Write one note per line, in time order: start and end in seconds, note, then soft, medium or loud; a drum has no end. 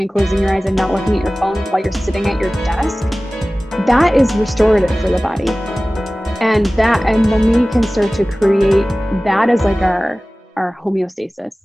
0.18 0.55 C#2 loud
0.18 0.46 E4 medium
0.18 0.46 F#4 medium
0.18 0.46 B4 medium
0.18 0.46 D#5 loud
0.18 kick medium
0.18 closed hi-hat medium
0.37 closed hi-hat medium
0.48 closed hi-hat medium
0.67 0.75 B1 medium
0.67 kick medium
0.67 closed hi-hat medium
0.77 0.91 F#3 medium
0.77 0.92 D#4 medium
0.77 0.92 E4 medium
0.77 0.92 B4 loud
0.77 snare loud
0.77 closed hi-hat medium
0.96 1.17 F#3 medium
0.96 1.17 D#4 medium
0.96 1.05 E4 medium
0.96 1.17 E4 medium
0.96 1.05 F#4 medium
0.96 1.05 B4 medium
0.96 1.17 C#5 medium
0.96 1.05 D#5 medium
0.96 closed hi-hat medium
1.06 1.29 C#2 medium
1.06 kick medium
1.06 closed hi-hat medium
1.25 2.15 F#3 medium
1.25 2.15 D#4 medium
1.25 2.15 E4 medium
1.25 2.15 B4 loud
1.25 closed hi-hat soft
1.36 1.44 C#2 soft
1.36 closed hi-hat medium
1.55 1.63 C#2 medium
1.55 1.64 E4 medium
1.55 1.64 F#4 medium
1.55 1.64 B4 medium
1.55 1.64 D#5 medium
1.55 closed hi-hat soft
1.66 closed hi-hat medium
1.84 1.92 B1 medium
1.84 kick medium
1.84 closed hi-hat medium
1.95 2.17 C#2 medium
1.95 snare loud
1.95 closed hi-hat medium
2.13 2.23 E4 medium
2.13 2.23 F#4 medium
2.13 2.23 B4 medium
2.13 2.23 D#5 medium
2.13 closed hi-hat soft
2.24 2.39 B1 loud
2.24 2.74 A3 medium
2.24 2.75 C#4 medium
2.24 2.75 D#4 medium
2.24 2.75 B4 loud
2.24 kick loud
2.24 closed hi-hat medium
2.42 2.52 D#4 medium
2.42 2.52 A4 medium
2.42 2.52 B4 medium
2.42 2.52 C#5 medium
2.42 closed hi-hat medium
2.53 2.90 B1 loud
2.53 2.81 D#4 medium
2.53 2.81 A4 medium
2.53 2.81 B4 medium
2.53 2.81 C#5 medium
2.53 kick loud
2.53 closed hi-hat medium
2.72 closed hi-hat medium
2.83 3.53 A3 medium
2.83 3.53 C#4 medium
2.83 3.54 D#4 medium
2.83 3.54 G#4 loud
2.83 closed hi-hat medium
3.02 3.10 C#2 medium
3.02 kick medium
3.02 closed hi-hat medium
3.12 snare loud
3.12 closed hi-hat medium
3.31 3.40 D#4 medium
3.31 3.40 A4 medium
3.31 3.40 B4 medium
3.31 3.40 C#5 medium
3.31 closed hi-hat medium
3.41 3.64 A1 medium
3.41 kick medium
3.41 closed hi-hat medium
3.60 closed hi-hat soft
3.71 3.79 F#1 medium
3.71 3.96 A3 medium
3.71 3.96 C#4 medium
3.71 3.96 D#4 medium
3.71 3.96 B4 loud
3.71 closed hi-hat medium
3.90 3.98 F#1 medium
3.90 3.99 D#4 medium
3.90 3.99 A4 medium
3.90 3.99 B4 medium
3.90 3.99 C#5 medium
3.90 closed hi-hat soft
4.00 4.49 A3 medium
4.00 4.50 C#4 medium
4.00 4.50 D#4 medium
4.00 4.50 B4 loud
4.00 4.28 B5 medium
4.00 kick medium
4.00 closed hi-hat medium
4.19 4.27 B1 medium
4.19 kick medium
4.19 closed hi-hat medium
4.29 4.85 F#5 medium
4.29 snare loud
4.29 closed hi-hat medium
4.48 kick medium
4.48 closed hi-hat medium
4.59 4.74 B1 medium
4.59 4.89 A3 medium
4.59 4.89 C#4 medium
4.59 4.75 D#4 medium
4.59 4.89 D#4 medium
4.59 4.76 A4 medium
4.59 4.76 B4 medium
4.59 4.89 B4 medium
4.59 4.76 C#5 medium
4.59 closed hi-hat medium
4.78 4.86 G#1 medium
4.78 closed hi-hat soft
4.88 5.25 C#2 loud
4.88 5.16 E4 medium
4.88 5.16 F#4 medium
4.88 5.17 B4 medium
4.88 5.17 D#5 loud
4.88 kick medium
4.88 closed hi-hat medium
5.07 closed hi-hat medium
5.17 closed hi-hat medium
5.36 5.45 B1 medium
5.36 kick medium
5.36 closed hi-hat medium
5.47 5.62 F#3 loud
5.47 5.62 D#4 medium
5.47 5.62 E4 medium
5.47 5.62 B4 loud
5.47 snare loud
5.47 closed hi-hat medium
5.66 5.87 F#3 medium
5.66 5.87 D#4 medium
5.66 5.75 E4 medium
5.66 5.88 E4 medium
5.66 5.76 F#4 medium
5.66 5.88 G#4 medium
5.66 5.76 B4 medium
5.66 5.76 D#5 medium
5.66 closed hi-hat soft
5.76 5.99 C#2 loud
5.76 kick medium
5.76 closed hi-hat medium
5.95 6.85 F#3 medium
5.95 6.86 D#4 medium
5.95 6.86 E4 medium
5.95 6.86 B4 medium
5.95 closed hi-hat soft
6.06 6.15 C#2 medium
6.06 closed hi-hat medium
6.25 6.34 C#2 loud
6.25 6.34 E4 medium
6.25 6.34 F#4 medium
6.25 6.35 B4 medium
6.25 6.35 D#5 medium
6.25 closed hi-hat soft
6.36 closed hi-hat medium
6.54 6.63 B1 loud
6.54 kick loud
6.54 closed hi-hat soft
6.65 6.88 C#2 medium
6.65 snare medium
6.65 closed hi-hat medium
6.84 6.93 E4 medium
6.84 6.93 F#4 medium
6.84 6.93 B4 medium
6.84 6.93 D#5 medium
6.84 closed hi-hat soft
6.94 7.09 B1 medium
6.94 7.45 A3 medium
6.94 7.45 C#4 medium
6.94 7.45 D#4 medium
6.94 7.46 B4 medium
6.94 kick medium
6.94 closed hi-hat medium
7.13 7.22 D#4 medium
7.13 7.23 A4 medium
7.13 7.23 B4 medium
7.13 7.23 C#5 medium
7.13 closed hi-hat soft
7.24 7.61 B1 loud
7.24 7.52 D#4 medium
7.24 7.52 A4 medium
7.24 7.52 B4 medium
7.24 7.52 C#5 loud
7.24 kick loud
7.24 closed hi-hat medium
7.43 closed hi-hat medium
7.53 8.24 A3 medium
7.53 8.24 C#4 medium
7.53 8.24 D#4 medium
7.53 8.24 B4 loud
7.53 closed hi-hat medium
7.72 7.81 C#2 medium
7.72 kick medium
7.72 closed hi-hat medium
7.83 snare loud
7.83 closed hi-hat medium
8.01 8.11 D#4 medium
8.01 8.11 A4 medium
8.01 8.11 B4 medium
8.01 8.11 C#5 medium
8.01 snare medium
8.01 closed hi-hat medium
8.12 8.35 A1 medium
8.12 kick medium
8.12 closed hi-hat medium
8.31 closed hi-hat soft
8.42 8.50 F#1 medium
8.42 8.66 A3 medium
8.42 8.66 C#4 medium
8.42 8.67 D#4 medium
8.42 8.67 G#4 loud
8.42 closed hi-hat medium
8.60 8.69 F#1 medium
8.60 8.70 D#4 medium
8.60 8.70 A4 medium
8.60 8.70 B4 medium
8.60 8.70 C#5 medium
8.60 closed hi-hat medium
8.71 9.20 A3 medium
8.71 9.20 C#4 medium
8.71 9.20 D#4 medium
8.71 9.21 B4 loud
8.71 kick medium
8.71 closed hi-hat medium
8.90 8.98 B1 medium
8.90 kick loud
8.90 closed hi-hat medium
9.30 9.59 A3 medium
9.30 9.60 C#4 medium
9.30 9.58 D#4 medium
9.30 9.58 B4 medium
9.59 9.87 C#2 loud
9.59 9.87 F#3 medium
9.59 9.87 D#4 medium
9.59 9.82 E4 medium
9.59 9.87 E4 medium
9.59 9.83 F#4 medium
9.59 9.83 B4 medium
9.59 9.87 B4 medium
9.59 9.83 D#5 medium
9.59 kick medium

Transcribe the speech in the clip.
and closing your eyes and not looking at your phone while you're sitting at your desk, that is restorative for the body. And that and when we can start to create that as like our our homeostasis